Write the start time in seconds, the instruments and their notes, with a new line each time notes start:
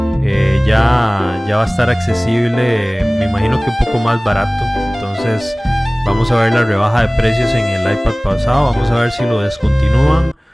Already playing: upright piano A3 C4 E4 A4 C5
0.13 upright bass C2
0.31 upright bass C2, violin C5
0.76 upright piano C4 E4 G4 B4, violin E5
1.19 upright piano C4 E4 G4 B4, violin G5
1.65 upright bass F2, violin F5
2.09 upright piano A3 C4 F4 A4, violin E5
2.53 upright piano A3 C4 F4 A4
2.76 violin C5
2.96 upright bass D2, violin D5
3.21 violin F5
3.38 upright piano A3 D4, violin A5
3.42 upright piano F4 A4
3.62 violin G5
3.82 violin F5
3.86 upright piano A3 D4 F4 A4
4.08 violin A5
4.26 violin G5
4.32 upright bass G1
4.74 upright piano B3 D4 G4 B4
4.94 violin F5
5.14 upright piano B3 D4 G4, violin E5
5.18 upright piano B4
5.41 violin D5
5.61 violin G5
5.65 upright bass E1
5.85 violin A5
6.06 upright piano D4 E4 G4 B4, violin B5
6.29 violin G5
6.51 upright piano D4 E4 G4 B4, violin E5
6.77 violin D5
6.95 upright bass E1, violin E5
7.42 upright piano C4 E4 G4 C5
7.85 upright piano C4 E4 G4 C5
8.09 violin C5
8.29 upright bass G1, violin D5
8.54 violin F5
8.73 upright piano D4 F4 G4 B4, violin G5
8.96 violin F5
9.18 upright piano D4 F4 G4 B4, violin D5
9.62 upright bass C2, violin C5
10.06 upright piano C4 E4 G4 B4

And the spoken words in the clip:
ya, ya va a estar accesible, me imagino que un poco más barato. Entonces vamos a ver la rebaja de precios en el iPad pasado. Vamos a ver si lo descontinúan